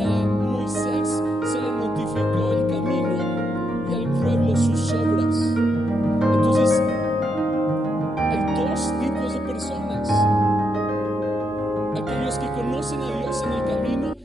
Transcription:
0.00 0.57 D#4 soft
0.04 2.14 G#2 medium
0.22 1.77 G#3 soft
0.40 1.08 C4 soft
0.58 0.91 D#4 soft
0.74 1.41 G#4 medium
0.74 2.16 D#5 medium
0.92 1.24 D#4 medium
1.09 1.60 C4 soft
1.25 2.16 D#4 medium
1.42 4.19 G#4 medium
1.42 2.62 A#4 medium
1.61 2.17 C4 medium
1.78 4.19 G#3 medium
1.95 2.16 D#3 soft
2.15 4.20 G#2 medium
2.15 3.31 C5 medium
2.33 3.85 F3 soft
2.51 3.67 A#3 soft
2.69 4.20 C#4 soft
2.85 3.18 F4 medium
2.85 4.20 C#5 medium
3.04 3.36 A#4 medium
3.19 3.54 F4 medium
3.19 4.20 F5 medium
3.37 5.55 A#4 medium
3.55 4.22 F4 medium
3.68 4.53 A#3 medium
3.87 4.21 F3 medium
4.05 4.22 C#3 soft
4.22 6.22 G2 medium
4.36 5.73 D#3 soft
4.54 4.87 A#3 medium
4.72 5.03 D#4 medium
4.88 5.20 A#3 medium
4.88 6.54 D#5 medium
5.04 5.40 D#4 medium
5.22 5.55 A#3 medium
5.41 6.69 D#4 medium
5.56 6.22 A#3 medium
5.56 6.22 A#4 medium
5.74 6.02 D#3 medium
5.88 6.21 G3 medium
6.03 6.21 D#3 medium
6.21 8.20 G#2 medium
6.21 8.20 C5 loud
6.38 7.68 D#3 soft
6.54 6.87 C4 medium
6.54 6.80 D#5 medium
6.70 7.02 D#4 medium
6.70 6.96 C#5 medium
6.88 7.20 C4 medium
6.88 9.14 D#5 medium
7.03 7.36 D#4 medium
7.22 7.52 C4 medium
7.22 8.88 F5 medium
7.37 8.65 D#4 medium
7.53 8.20 C4 medium
7.69 8.00 D#3 medium
7.84 8.19 G#3 medium
8.01 8.19 D#3 medium
8.17 10.14 D#2 medium
8.17 10.13 G5 medium
8.33 9.75 G3 medium
8.47 9.61 C#4 medium
8.47 10.12 A#5 medium
8.66 10.58 D#4 medium
8.83 9.43 G4 medium
9.00 9.28 C#5 medium
9.15 10.73 D#5 medium
9.30 10.12 C#5 medium
9.45 10.12 G4 medium
9.62 10.12 C#4 medium
9.76 10.12 G3 medium
9.93 10.12 A#2 medium
10.08 12.11 G#2 medium
10.08 13.47 G#5 loud
10.25 11.75 G#3 soft
10.41 11.57 C4 soft
10.59 12.12 D#4 soft
10.74 11.04 G#4 soft
10.74 12.12 D#5 medium
10.89 11.21 C5 medium
11.05 11.39 G#4 soft
11.22 12.10 C5 soft
11.40 12.75 G#4 soft
11.58 12.11 C4 soft
11.76 12.25 G#3 medium
11.92 12.11 D#3 soft
12.07 13.47 C#2 medium
12.07 13.46 F5 medium
12.26 13.47 G#3 soft
12.42 13.09 C#4 soft
12.60 12.90 F4 soft
12.76 13.48 G#4 soft
12.91 13.25 F4 soft
13.08 13.48 C#4 soft
13.08 13.47 C#5 medium
13.26 13.47 F4 soft
13.26 13.57 C5 medium
13.43 14.13 D#2 soft
13.43 14.13 A#4 medium
13.64 14.13 G3 soft
13.82 14.13 A#3 soft
14.02 14.13 D#4 soft

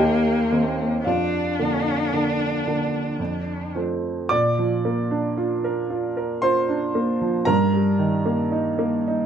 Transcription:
0.00 0.49 D#2 medium
0.00 1.05 A#3 medium
0.00 1.01 G4 medium
0.00 1.01 D#5 medium
0.00 1.04 G5 medium
0.52 1.01 D#3 soft
0.52 1.01 A#3 soft
0.52 1.02 C4 soft
1.05 1.58 F2 soft
1.05 3.70 D4 medium
1.05 3.16 F4 medium
1.05 3.16 D5 soft
1.05 3.19 F5 medium
1.59 2.08 D3 soft
1.59 2.08 A#3 soft
1.59 2.09 D4 soft
2.13 2.62 D3 soft
2.13 2.62 A#3 soft
2.13 2.62 D4 soft
2.67 3.16 D3 soft
2.67 3.16 A#3 soft
2.67 3.16 D4 soft
3.19 3.73 F2 soft
3.75 4.26 F3 soft
3.75 4.27 A3 soft
3.75 4.26 C4 soft
4.29 7.45 A#2 medium
4.29 6.40 D5 medium
4.29 6.43 D6 loud
4.59 5.01 F3 medium
4.85 5.27 A#3 medium
5.11 5.53 D4 medium
5.38 5.80 F4 medium
5.64 6.07 A#4 medium
5.90 6.33 F4 medium
6.17 6.59 A#4 medium
6.42 6.85 F4 medium
6.42 7.43 C5 medium
6.42 7.47 C6 medium
6.69 7.11 D4 medium
6.95 7.37 A#3 medium
7.21 7.47 F3 medium
7.45 9.25 G2 medium
7.45 9.25 A#4 medium
7.45 9.25 A#5 loud
7.74 8.15 G3 medium
7.99 8.41 D#3 medium
8.26 8.68 A#3 medium
8.52 8.96 D#4 medium
8.79 9.24 A#3 medium
9.08 9.25 D#4 medium

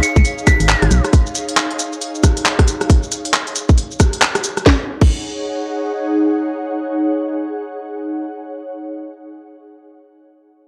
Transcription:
0.00 2.90 D#4 medium
0.00 2.90 G#4 medium
0.00 2.90 C#5 medium
0.00 2.90 F5 medium
0.00 0.22 C#7 medium
0.00 closed hi-hat loud
0.00 shaker medium
0.16 0.23 C#2 loud
0.16 kick loud
0.16 shaker soft
0.25 closed hi-hat medium
0.25 shaker soft
0.38 shaker soft
0.47 0.91 B6 medium
0.47 kick loud
0.47 cross-stick medium
0.47 closed hi-hat loud
0.47 shaker medium
0.60 0.75 G#1 medium
0.60 closed hi-hat medium
0.60 shaker soft
0.69 clap loud
0.69 shaker soft
0.82 0.89 G#1 medium
0.82 cross-stick medium
0.82 closed hi-hat medium
0.91 1.01 B1 loud
0.91 closed hi-hat loud
0.91 shaker medium
1.04 cross-stick medium
1.04 closed hi-hat soft
1.04 shaker soft
1.13 kick loud
1.13 closed hi-hat medium
1.13 shaker soft
1.26 shaker soft
1.35 closed hi-hat loud
1.35 shaker medium
1.49 closed hi-hat medium
1.49 shaker soft
1.57 clap loud
1.57 shaker soft
1.71 closed hi-hat soft
1.79 closed hi-hat loud
1.79 shaker medium
1.93 shaker soft
2.01 closed hi-hat medium
2.01 shaker soft
2.15 shaker soft
2.23 kick loud
2.23 cross-stick medium
2.23 closed hi-hat loud
2.23 shaker medium
2.37 closed hi-hat medium
2.37 shaker soft
2.46 clap loud
2.46 shaker soft
2.59 kick loud
2.59 cross-stick medium
2.59 closed hi-hat medium
2.68 closed hi-hat loud
2.68 shaker medium
2.81 cross-stick medium
2.81 closed hi-hat soft
2.81 shaker soft
2.90 kick loud
2.90 closed hi-hat medium
2.90 shaker soft
3.03 shaker soft
3.12 closed hi-hat loud
3.12 shaker medium
3.25 closed hi-hat medium
3.25 shaker soft
3.34 clap loud
3.34 shaker soft
3.47 closed hi-hat soft
3.47 shaker soft
3.56 closed hi-hat loud
3.56 shaker medium
3.69 kick loud
3.69 shaker soft
3.78 closed hi-hat medium
3.78 shaker soft
3.91 shaker soft
4.00 kick loud
4.00 cross-stick medium
4.00 closed hi-hat loud
4.00 shaker medium
4.13 closed hi-hat medium
4.13 shaker soft
4.22 clap loud
4.22 shaker soft
4.35 cross-stick medium
4.35 closed hi-hat medium
4.35 shaker soft
4.44 closed hi-hat loud
4.44 shaker medium
4.57 cross-stick medium
4.57 closed hi-hat soft
4.57 shaker soft
4.66 8.17 D#4 medium
4.66 kick loud
4.66 snare medium
4.74 8.25 G#4 medium
4.81 8.32 C#5 medium
4.86 8.37 F#5 medium
5.01 kick loud
5.01 crash medium

